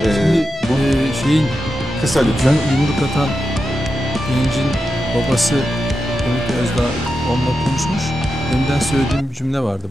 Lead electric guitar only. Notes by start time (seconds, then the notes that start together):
0.04 E5
0.63 D5
1.23 C5
2.41 E5
2.70 G5
3.28 E5
3.57 E5
4.16 D5
4.74 E5
5.32 D5
7.07 A#5
7.36 A#5
7.93 G5
8.22 G5
9.10 F5